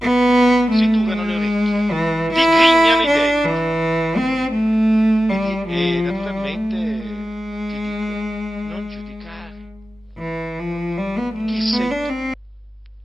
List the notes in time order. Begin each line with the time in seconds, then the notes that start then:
0.01 B3
0.71 A3
1.08 G#3
1.91 E3
2.32 E4
3.06 D4
3.45 E3
4.17 C4
4.52 A3
5.29 G3
5.67 F3
6.09 G3
6.54 A3
6.99 G#3
10.18 E3
10.59 F3
10.97 G3
11.18 B3
11.34 A3
11.73 B3
11.91 D4
12.09 C4